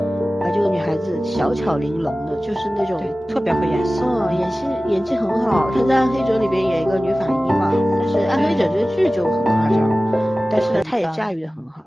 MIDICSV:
0, 0, Header, 1, 2, 480
1, 0, Start_track
1, 0, Key_signature, -1, "minor"
1, 0, Tempo, 700935
1, 944, Time_signature, 3, 2, 24, 8
1, 2871, Tempo, 665188
1, 4791, Tempo, 653595
1, 7707, End_track
2, 0, Start_track
2, 0, Title_t, "Upright piano"
2, 0, Program_c, 0, 0
2, 0, Control_c, 0, 64, 127
2, 0, Note_on_c, 0, 43, 52
2, 0, Note_on_c, 0, 58, 41
2, 0, Note_on_c, 0, 69, 34
2, 0, Note_on_c, 0, 74, 43
2, 83, Note_off_c, 0, 69, 0
2, 139, Note_on_c, 0, 70, 38
2, 237, Note_off_c, 0, 74, 0
2, 281, Note_on_c, 0, 81, 54
2, 394, Note_off_c, 0, 70, 0
2, 447, Note_on_c, 0, 74, 38
2, 545, Note_off_c, 0, 81, 0
2, 596, Note_on_c, 0, 69, 35
2, 710, Note_off_c, 0, 74, 0
2, 776, Note_off_c, 0, 58, 0
2, 776, Note_on_c, 0, 58, 34
2, 867, Note_off_c, 0, 69, 0
2, 920, Note_off_c, 0, 43, 0
2, 922, Note_on_c, 0, 38, 42
2, 942, Note_off_c, 0, 58, 0
2, 959, Control_c, 0, 64, 0
2, 1082, Control_c, 0, 64, 127
2, 1084, Note_on_c, 0, 57, 37
2, 1256, Note_on_c, 0, 69, 34
2, 1357, Note_off_c, 0, 57, 0
2, 1417, Note_on_c, 0, 77, 38
2, 1524, Note_off_c, 0, 69, 0
2, 1583, Note_on_c, 0, 69, 35
2, 1685, Note_off_c, 0, 77, 0
2, 1752, Note_on_c, 0, 81, 48
2, 1848, Note_off_c, 0, 69, 0
2, 1911, Note_on_c, 0, 77, 34
2, 2014, Note_off_c, 0, 81, 0
2, 2081, Note_on_c, 0, 69, 35
2, 2177, Note_off_c, 0, 77, 0
2, 2249, Note_on_c, 0, 57, 33
2, 2342, Note_off_c, 0, 69, 0
2, 2368, Note_off_c, 0, 38, 0
2, 2397, Note_on_c, 0, 81, 59
2, 2403, Note_on_c, 0, 38, 52
2, 2408, Note_off_c, 0, 57, 0
2, 2419, Control_c, 0, 64, 0
2, 2553, Control_c, 0, 64, 127
2, 2559, Note_on_c, 0, 65, 44
2, 2563, Note_on_c, 0, 57, 42
2, 2651, Note_off_c, 0, 81, 0
2, 2725, Note_on_c, 0, 81, 41
2, 2807, Note_off_c, 0, 65, 0
2, 2809, Note_off_c, 0, 57, 0
2, 2869, Note_on_c, 0, 76, 44
2, 2970, Note_off_c, 0, 81, 0
2, 3039, Note_on_c, 0, 81, 43
2, 3125, Note_off_c, 0, 76, 0
2, 3203, Note_on_c, 0, 76, 44
2, 3290, Note_off_c, 0, 81, 0
2, 3344, Note_on_c, 0, 65, 40
2, 3450, Note_off_c, 0, 76, 0
2, 3511, Note_on_c, 0, 76, 44
2, 3602, Note_off_c, 0, 65, 0
2, 3665, Note_on_c, 0, 81, 43
2, 3672, Note_on_c, 0, 57, 39
2, 3767, Note_off_c, 0, 76, 0
2, 3799, Note_off_c, 0, 38, 0
2, 3823, Note_on_c, 0, 36, 52
2, 3825, Note_on_c, 0, 84, 66
2, 3828, Note_off_c, 0, 81, 0
2, 3832, Note_off_c, 0, 57, 0
2, 3841, Control_c, 0, 64, 0
2, 3949, Control_c, 0, 64, 127
2, 3994, Note_on_c, 0, 60, 38
2, 3994, Note_on_c, 0, 67, 42
2, 4085, Note_off_c, 0, 84, 0
2, 4154, Note_on_c, 0, 84, 43
2, 4249, Note_off_c, 0, 60, 0
2, 4249, Note_off_c, 0, 67, 0
2, 4309, Note_on_c, 0, 76, 48
2, 4409, Note_off_c, 0, 84, 0
2, 4466, Note_on_c, 0, 84, 43
2, 4565, Note_off_c, 0, 76, 0
2, 4636, Note_on_c, 0, 76, 43
2, 4723, Note_off_c, 0, 84, 0
2, 4792, Note_on_c, 0, 67, 45
2, 4888, Note_off_c, 0, 76, 0
2, 4947, Note_on_c, 0, 76, 43
2, 5047, Note_off_c, 0, 67, 0
2, 5104, Note_on_c, 0, 84, 44
2, 5109, Note_on_c, 0, 60, 44
2, 5202, Note_off_c, 0, 76, 0
2, 5234, Note_off_c, 0, 36, 0
2, 5258, Note_on_c, 0, 43, 56
2, 5262, Note_on_c, 0, 81, 69
2, 5265, Note_off_c, 0, 84, 0
2, 5267, Note_off_c, 0, 60, 0
2, 5279, Control_c, 0, 64, 0
2, 5392, Control_c, 0, 64, 127
2, 5426, Note_on_c, 0, 58, 43
2, 5428, Note_on_c, 0, 70, 49
2, 5519, Note_off_c, 0, 81, 0
2, 5576, Note_on_c, 0, 81, 45
2, 5682, Note_off_c, 0, 58, 0
2, 5683, Note_off_c, 0, 70, 0
2, 5738, Note_on_c, 0, 74, 49
2, 5840, Note_off_c, 0, 81, 0
2, 5902, Note_on_c, 0, 81, 45
2, 6003, Note_off_c, 0, 74, 0
2, 6075, Note_on_c, 0, 74, 48
2, 6166, Note_off_c, 0, 81, 0
2, 6238, Note_on_c, 0, 70, 44
2, 6331, Note_off_c, 0, 74, 0
2, 6403, Note_on_c, 0, 74, 49
2, 6489, Note_off_c, 0, 70, 0
2, 6550, Note_on_c, 0, 58, 43
2, 6550, Note_on_c, 0, 81, 49
2, 6650, Note_off_c, 0, 74, 0
2, 6674, Note_off_c, 0, 43, 0
2, 6694, Note_off_c, 0, 81, 0
2, 6705, Note_on_c, 0, 81, 73
2, 6707, Note_on_c, 0, 45, 63
2, 6708, Note_off_c, 0, 58, 0
2, 6723, Control_c, 0, 64, 0
2, 6857, Control_c, 0, 64, 127
2, 6879, Note_on_c, 0, 57, 46
2, 6880, Note_on_c, 0, 67, 50
2, 6963, Note_off_c, 0, 81, 0
2, 7033, Note_on_c, 0, 81, 50
2, 7131, Note_off_c, 0, 57, 0
2, 7132, Note_off_c, 0, 67, 0
2, 7199, Note_on_c, 0, 72, 50
2, 7288, Note_off_c, 0, 81, 0
2, 7371, Note_on_c, 0, 81, 49
2, 7450, Note_off_c, 0, 72, 0
2, 7522, Note_on_c, 0, 72, 51
2, 7616, Note_off_c, 0, 81, 0
2, 7671, Note_on_c, 0, 67, 52
2, 7707, Note_off_c, 0, 45, 0
2, 7707, Note_off_c, 0, 67, 0
2, 7707, Note_off_c, 0, 72, 0
2, 7707, End_track
0, 0, End_of_file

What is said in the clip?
啊，这个女孩子小巧玲珑的，就是那种，特别会演戏。嗯，演戏演技很好。她在《暗黑者》里边演一个女法医嘛，但是《暗黑者》这个剧就很夸张，但是呢，她也驾驭的很好。